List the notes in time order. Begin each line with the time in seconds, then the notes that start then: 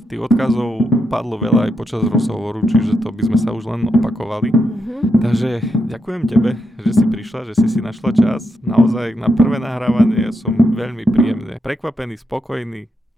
0.31 taiko high
0.49 taiko high
0.80 taiko high
0.92 taiko high
1.42 taiko high
1.53 taiko high
2.02 taiko high
2.14 taiko high
2.63 taiko high
2.74 taiko high
2.93 taiko high
3.23 taiko high
3.34 taiko high
3.83 taiko high
3.94 taiko high
4.42 taiko high
4.55 taiko high
5.03 taiko high
5.14 taiko high
5.33 taiko high
5.63 taiko high
5.75 taiko high
6.24 taiko high
6.36 taiko high
6.86 taiko high
6.97 taiko high
7.58 taiko high
7.75 taiko high
8.06 taiko high
8.18 taiko high
8.67 taiko high
8.79 taiko high
9.27 taiko high
9.40 taiko high
9.88 taiko high
9.99 taiko high
10.18 taiko high
10.47 taiko high
10.59 taiko high
11.07 taiko high
11.18 taiko high